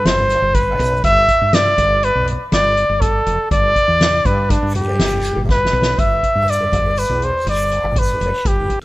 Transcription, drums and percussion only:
0.05 snare loud
0.05 closed hi-hat medium
0.30 snare soft
0.30 closed hi-hat medium
0.55 kick medium
0.55 closed hi-hat medium
0.80 closed hi-hat medium
1.04 kick loud
1.04 closed hi-hat medium
1.28 kick medium
1.28 closed hi-hat medium
1.53 snare loud
1.53 closed hi-hat medium
1.78 kick medium
1.78 closed hi-hat medium
2.03 closed hi-hat medium
2.27 closed hi-hat medium
2.52 snare medium
2.52 closed hi-hat medium
2.77 closed hi-hat medium
3.02 kick medium
3.02 snare soft
3.02 closed hi-hat medium
3.26 closed hi-hat medium
3.51 kick loud
3.51 closed hi-hat medium
3.76 kick medium
3.76 closed hi-hat soft
4.01 snare loud
4.01 closed hi-hat medium
4.25 kick medium
4.25 closed hi-hat medium
4.50 kick medium
4.50 snare soft
4.50 closed hi-hat medium
4.75 closed hi-hat medium
4.99 snare medium
4.99 closed hi-hat medium
5.24 closed hi-hat medium
5.49 kick loud
5.49 snare soft
5.65 snare medium
5.82 snare medium
5.99 kick medium
5.99 closed hi-hat medium
6.23 kick medium
6.23 closed hi-hat soft
6.48 closed hi-hat medium
6.73 kick medium
6.73 closed hi-hat medium
6.97 closed hi-hat medium
7.22 closed hi-hat soft
7.47 closed hi-hat medium
7.71 closed hi-hat medium
7.96 kick medium
7.96 closed hi-hat medium
8.21 closed hi-hat medium
8.45 kick loud
8.45 closed hi-hat medium
8.70 kick medium
8.70 closed hi-hat soft

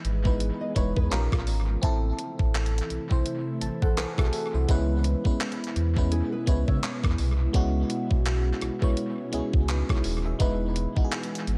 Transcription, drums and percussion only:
0.05 closed hi-hat medium
0.25 kick loud
0.40 closed hi-hat medium
0.76 kick medium
0.76 closed hi-hat medium
0.96 kick loud
1.11 clap loud
1.11 closed hi-hat medium
1.32 kick loud
1.32 cross-stick medium
1.47 open hi-hat medium
1.83 kick loud
1.83 closed hi-hat medium
2.19 closed hi-hat medium
2.39 kick loud
2.54 clap loud
2.54 closed hi-hat soft
2.66 closed hi-hat medium
2.78 closed hi-hat medium
2.90 closed hi-hat medium
3.11 kick medium
3.26 closed hi-hat medium
3.61 closed hi-hat medium
3.82 kick loud
3.97 clap loud
3.97 closed hi-hat medium
4.18 kick medium
4.18 cross-stick loud
4.33 open hi-hat medium
4.69 kick loud
4.69 closed hi-hat medium
5.04 closed hi-hat medium
5.25 kick medium
5.40 clap loud
5.40 closed hi-hat soft
5.52 closed hi-hat medium
5.64 closed hi-hat medium
5.76 closed hi-hat medium
5.96 kick medium
6.12 closed hi-hat medium
6.47 kick medium
6.47 closed hi-hat medium
6.68 kick loud
6.83 clap loud
6.83 closed hi-hat medium
7.04 kick loud
7.04 cross-stick loud
7.18 open hi-hat medium
7.54 kick loud
7.54 closed hi-hat medium
7.90 closed hi-hat medium
8.11 kick loud
8.26 clap loud
8.26 closed hi-hat medium
8.61 cross-stick medium
8.61 closed hi-hat medium
8.82 kick medium
8.97 closed hi-hat medium
9.33 closed hi-hat medium
9.53 kick loud
9.68 clap loud
9.68 closed hi-hat medium
9.89 kick loud
9.89 cross-stick loud
10.04 open hi-hat medium
10.40 kick loud
10.40 closed hi-hat medium
10.76 closed hi-hat medium
10.96 kick loud
11.11 clap loud
11.11 closed hi-hat soft
11.23 closed hi-hat medium
11.35 closed hi-hat medium
11.47 closed hi-hat medium

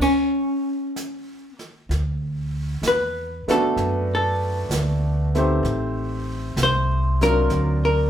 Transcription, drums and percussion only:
0.00 brush sweep soft
0.00 kick medium
0.00 crash medium
0.96 brush sweep soft
0.96 snare soft
0.96 hi-hat pedal medium
1.59 snare soft
1.91 brush sweep soft
1.91 snare soft
2.83 snare medium
2.83 hi-hat pedal medium
3.48 snare soft
3.77 brush sweep soft
3.77 snare soft
4.71 snare medium
4.71 hi-hat pedal medium
5.35 snare soft
5.65 brush sweep soft
5.65 snare soft
6.57 snare medium
6.57 hi-hat pedal medium
7.21 snare soft
7.50 brush sweep soft
7.50 snare soft

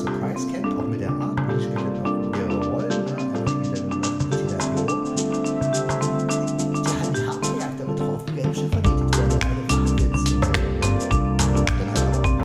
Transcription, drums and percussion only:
0.07 darbuka tek medium
0.07 shaker medium
0.25 shaker soft
0.37 shaker soft
0.53 shaker soft
0.65 shaker medium
0.80 darbuka ka soft
0.80 darbuka tek soft
0.80 shaker soft
0.93 shaker soft
1.08 darbuka dum medium
1.08 shaker soft
1.21 shaker medium
1.37 darbuka tek medium
1.37 darbuka dum medium
1.37 shaker soft
1.49 darbuka ka medium
1.49 shaker soft
1.66 shaker soft
1.76 darbuka tek medium
1.76 shaker medium
1.94 shaker soft
2.06 shaker soft
2.23 shaker soft
2.33 darbuka tek medium
2.33 shaker medium
2.51 shaker soft
2.63 shaker soft
2.79 shaker soft
2.91 shaker medium
3.06 darbuka ka soft
3.06 darbuka tek soft
3.06 shaker soft
3.19 shaker soft
3.35 darbuka ka medium
3.35 shaker soft
3.46 darbuka dum medium
3.46 shaker medium
3.64 shaker soft
3.75 shaker soft
3.91 darbuka ka soft
3.91 shaker soft
4.03 darbuka tek medium
4.03 shaker medium
4.20 darbuka dum medium
4.20 shaker soft
4.32 shaker soft
4.47 darbuka ka soft
4.47 shaker soft
4.60 darbuka tek medium
4.60 shaker medium
4.77 shaker soft
4.89 shaker soft
5.05 shaker soft
5.17 shaker medium
5.32 darbuka ka soft
5.32 darbuka tek soft
5.32 shaker soft
5.46 shaker soft
5.61 darbuka dum medium
5.61 shaker soft
5.74 shaker medium
5.89 darbuka tek medium
5.89 darbuka dum medium
5.89 shaker soft
6.01 darbuka ka medium
6.01 shaker soft
6.19 shaker soft
6.29 darbuka tek medium
6.29 shaker medium
6.47 shaker soft
6.59 shaker soft
6.75 shaker soft
6.86 darbuka tek medium
6.86 shaker medium
7.03 shaker soft
7.15 shaker soft
7.32 shaker soft
7.43 shaker medium
7.59 darbuka ka soft
7.59 darbuka tek soft
7.59 shaker soft
8.28 high tom medium
8.44 high tom medium
8.72 mid tom medium
8.85 kick loud
8.85 shaker soft
9.01 darbuka ka soft
9.13 closed hi-hat medium
9.13 darbuka tek medium
9.13 shaker medium
9.30 shaker soft
9.41 finger snap medium
9.41 kick loud
9.41 shaker soft
9.69 closed hi-hat medium
9.69 shaker medium
9.85 darbuka ka soft
9.85 darbuka tek soft
9.85 shaker soft
9.98 kick loud
9.98 shaker soft
10.14 darbuka dum medium
10.26 closed hi-hat medium
10.26 shaker medium
10.42 mid tom medium
10.42 darbuka tek medium
10.42 darbuka dum medium
10.42 shaker soft
10.54 finger snap loud
10.54 kick loud
10.54 darbuka ka medium
10.54 shaker soft
10.83 closed hi-hat medium
10.83 darbuka tek medium
10.83 shaker medium
11.00 shaker soft
11.11 kick loud
11.11 shaker soft
11.39 closed hi-hat medium
11.39 mid tom medium
11.39 darbuka tek medium
11.39 shaker medium
11.56 shaker soft
11.67 finger snap loud
11.67 kick loud
11.67 shaker soft
11.96 closed hi-hat medium
11.96 shaker medium
12.12 darbuka tek soft
12.12 shaker soft
12.24 kick loud
12.24 shaker soft
12.40 darbuka ka medium

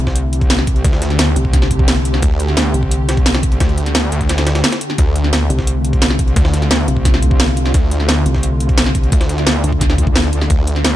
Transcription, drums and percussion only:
0.07 kick medium
0.07 snare medium
0.16 closed hi-hat medium
0.33 closed hi-hat medium
0.41 kick loud
0.41 closed hi-hat soft
0.50 snare loud
0.50 closed hi-hat medium
0.59 snare soft
0.59 snare medium
0.67 kick loud
0.67 closed hi-hat medium
0.76 closed hi-hat soft
0.84 kick loud
0.84 closed hi-hat medium
0.93 snare medium
1.02 snare soft
1.02 closed hi-hat medium
1.10 snare soft
1.10 closed hi-hat soft
1.19 snare loud
1.19 closed hi-hat medium
1.36 closed hi-hat medium
1.45 kick medium
1.53 kick loud
1.53 snare soft
1.53 closed hi-hat medium
1.62 snare medium
1.62 snare soft
1.71 kick medium
1.71 closed hi-hat medium
1.79 kick loud
1.88 snare loud
1.88 closed hi-hat medium
1.97 closed hi-hat soft
2.05 closed hi-hat medium
2.14 snare soft
2.22 kick loud
2.22 closed hi-hat loud
2.22 closed hi-hat medium
2.40 closed hi-hat medium
2.48 snare soft
2.57 snare loud
2.57 closed hi-hat medium
2.57 closed hi-hat loud
2.74 closed hi-hat medium
2.83 kick medium
2.91 closed hi-hat medium
3.09 snare loud
3.09 closed hi-hat medium
3.17 kick loud
3.17 closed hi-hat soft
3.26 snare loud
3.26 closed hi-hat loud
3.26 closed hi-hat medium
3.35 snare loud
3.35 snare medium
3.35 closed hi-hat medium
3.43 kick loud
3.43 closed hi-hat medium
3.43 closed hi-hat soft
3.52 closed hi-hat medium
3.60 kick loud
3.60 snare loud
3.60 closed hi-hat loud
3.60 closed hi-hat medium
3.69 closed hi-hat soft
3.78 closed hi-hat medium
3.86 snare soft
3.86 closed hi-hat soft
3.95 snare loud
3.95 closed hi-hat medium
3.95 closed hi-hat loud
4.12 closed hi-hat medium
4.21 kick medium
4.21 closed hi-hat soft
4.29 snare loud
4.29 snare soft
4.29 closed hi-hat medium
4.29 closed hi-hat loud
4.38 snare loud
4.38 snare soft
4.38 closed hi-hat medium
4.47 snare loud
4.47 closed hi-hat medium
4.55 snare loud
4.55 closed hi-hat medium
4.64 snare loud
4.64 closed hi-hat loud
4.64 closed hi-hat medium
4.72 snare loud
4.72 closed hi-hat medium
4.72 closed hi-hat soft
4.81 closed hi-hat medium
4.90 snare soft
4.98 kick loud
4.98 closed hi-hat medium
4.98 closed hi-hat loud
5.16 closed hi-hat medium
5.24 snare soft
5.33 snare loud
5.33 closed hi-hat medium
5.33 closed hi-hat loud
5.50 closed hi-hat medium
5.59 kick medium
5.59 snare medium
5.67 closed hi-hat medium
5.85 closed hi-hat medium
5.93 kick loud
5.93 closed hi-hat soft
6.02 snare loud
6.02 closed hi-hat medium
6.02 closed hi-hat loud
6.10 snare soft
6.10 snare medium
6.19 kick loud
6.19 closed hi-hat medium
6.28 closed hi-hat soft
6.36 kick loud
6.36 closed hi-hat loud
6.36 closed hi-hat medium
6.45 snare medium
6.53 snare soft
6.53 closed hi-hat medium
6.62 snare soft
6.62 closed hi-hat soft
6.71 snare loud
6.71 closed hi-hat medium
6.71 closed hi-hat loud
6.88 closed hi-hat medium
6.97 kick medium
7.05 kick loud
7.05 snare medium
7.05 closed hi-hat medium
7.14 snare medium
7.22 kick medium
7.22 closed hi-hat medium
7.31 kick loud
7.40 snare loud
7.40 closed hi-hat medium
7.40 closed hi-hat loud
7.48 closed hi-hat soft
7.57 closed hi-hat medium
7.66 snare soft
7.74 kick loud
7.74 closed hi-hat medium
7.91 closed hi-hat medium
8.00 snare soft
8.09 snare loud
8.09 closed hi-hat medium
8.26 closed hi-hat medium
8.35 kick medium
8.35 snare medium
8.43 closed hi-hat medium
8.60 closed hi-hat medium
8.69 kick loud
8.69 closed hi-hat soft
8.78 snare loud
8.78 closed hi-hat medium
8.86 snare soft
8.86 snare medium
8.95 kick loud
8.95 closed hi-hat medium
9.03 closed hi-hat soft
9.12 kick loud
9.12 closed hi-hat medium
9.21 snare medium
9.21 closed hi-hat soft
9.29 snare soft
9.29 closed hi-hat medium
9.38 snare soft
9.38 closed hi-hat soft
9.47 snare loud
9.47 closed hi-hat medium
9.64 closed hi-hat medium
9.72 kick medium
9.81 kick loud
9.81 snare soft
9.81 closed hi-hat medium
9.90 snare medium
9.90 snare soft
9.98 kick medium
9.98 closed hi-hat medium
10.07 kick loud
10.16 snare loud
10.16 closed hi-hat medium
10.24 closed hi-hat soft
10.33 closed hi-hat medium
10.41 snare soft
10.50 kick loud
10.50 closed hi-hat medium
10.67 closed hi-hat medium
10.76 snare soft
10.85 snare loud
10.85 closed hi-hat medium

